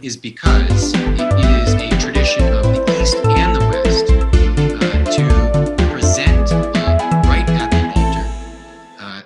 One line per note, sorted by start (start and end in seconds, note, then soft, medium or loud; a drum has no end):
0.46 0.56 G1 loud
0.46 0.55 G3 loud
0.46 0.60 B3 loud
0.46 0.60 D4 loud
0.46 0.60 G4 loud
0.46 kick loud
0.46 closed hi-hat medium
0.58 0.67 A3 medium
0.70 0.80 G2 loud
0.70 0.84 B3 medium
0.70 0.79 B3 medium
0.70 0.84 D4 medium
0.70 0.84 F4 loud
0.70 closed hi-hat medium
0.82 0.91 D4 medium
0.82 closed hi-hat soft
0.94 1.08 B3 medium
0.94 1.08 D4 medium
0.94 1.08 G4 loud
0.94 1.04 G4 medium
0.94 snare loud
0.94 closed hi-hat medium
1.06 1.16 G1 loud
1.06 1.16 A4 medium
1.18 1.32 B3 medium
1.18 1.32 D4 medium
1.18 1.32 E4 medium
1.18 1.28 B4 medium
1.18 1.30 E5 loud
1.18 closed hi-hat medium
1.31 1.40 G2 loud
1.31 1.40 D5 medium
1.31 1.44 D5 medium
1.31 closed hi-hat medium
1.43 1.52 G1 loud
1.43 1.52 G3 medium
1.43 1.56 B3 medium
1.43 1.56 D4 medium
1.43 1.56 G4 loud
1.43 1.91 E5 medium
1.43 kick medium
1.43 closed hi-hat medium
1.55 1.64 A3 medium
1.67 1.77 G2 medium
1.67 1.80 B3 medium
1.67 1.76 B3 medium
1.67 1.80 D4 medium
1.67 1.81 A4 medium
1.67 closed hi-hat medium
1.79 1.88 D4 medium
1.79 closed hi-hat medium
1.91 2.01 G1 medium
1.91 2.05 B3 medium
1.91 2.05 D4 medium
1.91 2.05 G4 medium
1.91 2.00 G4 medium
1.91 snare loud
1.91 closed hi-hat medium
2.03 2.12 A4 medium
2.15 2.25 B1 medium
2.15 2.29 B3 medium
2.15 2.29 D4 medium
2.15 2.29 G4 medium
2.15 2.25 B4 medium
2.15 2.41 D5 loud
2.15 closed hi-hat medium
2.27 2.37 D5 medium
2.27 closed hi-hat medium
2.39 2.49 A1 loud
2.39 2.49 E3 medium
2.39 2.53 C4 medium
2.39 2.53 E4 medium
2.39 2.53 A4 loud
2.39 2.89 C5 loud
2.39 kick loud
2.39 closed hi-hat medium
2.52 2.61 A3 medium
2.63 2.73 A2 loud
2.63 2.77 C4 medium
2.63 2.73 C4 medium
2.63 2.77 E4 medium
2.63 2.77 B4 medium
2.63 closed hi-hat medium
2.76 2.85 E4 medium
2.76 closed hi-hat soft
2.87 3.02 C4 medium
2.87 3.02 E4 medium
2.87 3.02 A4 medium
2.87 3.23 B4 medium
2.87 2.97 E5 medium
2.87 snare loud
2.87 closed hi-hat medium
3.00 3.10 A1 loud
3.00 3.09 A5 medium
3.12 3.26 C4 medium
3.12 3.26 E4 medium
3.12 3.26 A4 medium
3.12 3.21 C6 medium
3.12 closed hi-hat medium
3.24 3.34 A2 medium
3.24 3.74 A4 medium
3.24 3.33 E6 medium
3.24 closed hi-hat medium
3.36 3.46 A1 loud
3.36 3.45 E3 medium
3.36 3.50 C4 loud
3.36 3.50 E4 medium
3.36 3.50 A4 loud
3.36 kick medium
3.36 closed hi-hat medium
3.48 3.58 A3 medium
3.60 3.70 A2 medium
3.60 3.70 C4 medium
3.60 3.74 C4 medium
3.60 3.74 E4 medium
3.60 3.74 A4 medium
3.60 closed hi-hat medium
3.73 3.82 E4 medium
3.73 3.86 C5 medium
3.73 closed hi-hat medium
3.84 3.94 A1 medium
3.84 3.98 C4 medium
3.84 3.98 E4 medium
3.84 4.21 A4 medium
3.84 3.98 A4 medium
3.84 3.94 E5 medium
3.84 snare loud
3.84 closed hi-hat medium
3.97 4.06 A5 medium
4.09 4.19 C2 medium
4.09 4.23 C4 medium
4.09 4.23 E4 medium
4.09 4.23 C5 medium
4.09 4.18 C6 medium
4.09 kick medium
4.09 closed hi-hat medium
4.21 4.30 E6 medium
4.21 closed hi-hat medium
4.33 4.43 D2 loud
4.33 4.42 F3 loud
4.33 4.47 D4 loud
4.33 4.47 F4 loud
4.33 4.47 A4 loud
4.33 kick loud
4.33 closed hi-hat medium
4.45 4.54 A3 medium
4.57 4.67 D3 loud
4.57 4.66 C4 medium
4.57 4.71 D4 medium
4.57 4.71 F4 medium
4.57 4.71 A4 loud
4.57 closed hi-hat medium
4.69 4.78 D4 medium
4.69 closed hi-hat soft
4.81 4.95 D4 medium
4.81 4.91 F4 medium
4.81 4.95 F4 medium
4.81 4.95 C5 loud
4.81 snare loud
4.81 closed hi-hat medium
4.93 5.03 D2 medium
4.93 5.03 A4 medium
5.05 5.19 D4 medium
5.05 5.19 F4 medium
5.05 5.19 A4 medium
5.05 5.15 C5 medium
5.05 5.17 E5 loud
5.05 closed hi-hat medium
5.18 5.27 D3 medium
5.18 5.74 D5 loud
5.18 5.27 D5 medium
5.18 closed hi-hat medium
5.30 5.40 D2 medium
5.30 5.39 F3 medium
5.30 5.44 D4 medium
5.30 5.44 F4 medium
5.30 5.44 A4 loud
5.30 kick medium
5.30 closed hi-hat medium
5.42 5.51 A3 medium
5.54 5.64 D3 medium
5.54 5.63 C4 medium
5.54 5.68 D4 medium
5.54 5.68 F4 medium
5.54 5.68 A4 medium
5.54 closed hi-hat medium
5.66 5.75 D4 medium
5.66 closed hi-hat medium
5.78 5.88 D2 medium
5.78 5.92 D4 medium
5.78 5.87 F4 medium
5.78 5.92 F4 medium
5.78 5.92 G4 loud
5.78 snare loud
5.78 closed hi-hat medium
5.90 5.99 A4 medium
6.02 6.12 F2 medium
6.02 6.16 D4 medium
6.02 6.16 F4 medium
6.02 6.16 A4 medium
6.02 6.12 C5 medium
6.02 6.13 E5 medium
6.02 closed hi-hat medium
6.15 6.24 D5 medium
6.15 closed hi-hat medium
6.26 6.36 E2 loud
6.26 6.36 E3 medium
6.26 6.40 B3 loud
6.26 6.40 E4 medium
6.26 6.40 G#4 loud
6.26 6.72 D5 medium
6.26 kick loud
6.26 closed hi-hat medium
6.39 6.48 G#3 medium
6.51 6.61 E3 loud
6.51 6.64 B3 medium
6.51 6.60 B3 medium
6.51 6.64 E4 medium
6.51 6.64 G#4 medium
6.51 closed hi-hat medium
6.63 6.72 E4 medium
6.63 closed hi-hat soft
6.75 6.89 B3 medium
6.75 6.89 E4 medium
6.75 6.89 G#4 medium
6.75 6.84 E5 medium
6.75 7.01 E5 medium
6.75 snare loud
6.75 closed hi-hat medium
6.87 6.97 E2 loud
6.87 6.96 G#5 medium
6.99 7.13 B3 medium
6.99 7.13 E4 medium
6.99 7.13 G#4 medium
6.99 7.95 G#5 loud
6.99 7.08 B5 medium
6.99 closed hi-hat medium
7.11 7.21 E3 loud
7.11 7.21 E6 medium
7.11 closed hi-hat medium
7.23 7.33 E2 loud
7.23 7.33 E3 medium
7.23 7.37 B3 loud
7.23 7.37 E4 medium
7.23 7.37 G#4 loud
7.23 kick medium
7.23 closed hi-hat medium
7.36 7.45 G#3 medium
7.47 7.57 E3 loud
7.47 7.61 B3 medium
7.47 7.57 B3 medium
7.47 7.61 E4 medium
7.47 7.61 G#4 medium
7.47 closed hi-hat medium
7.60 7.69 E4 medium
7.60 closed hi-hat medium
7.72 7.82 E2 loud
7.72 7.85 B3 medium
7.72 7.85 E4 medium
7.72 7.85 G#4 loud
7.72 7.81 E5 medium
7.72 snare loud
7.72 closed hi-hat medium
7.84 7.93 G#5 medium
7.96 8.18 A1 loud
7.96 8.18 E3 medium
7.96 8.19 A3 medium
7.96 8.18 C4 medium
7.96 8.19 C4 medium
7.96 8.18 E4 medium
7.96 8.19 E4 medium
7.96 8.18 A4 medium
7.96 8.18 A5 medium
7.96 kick loud
7.96 crash medium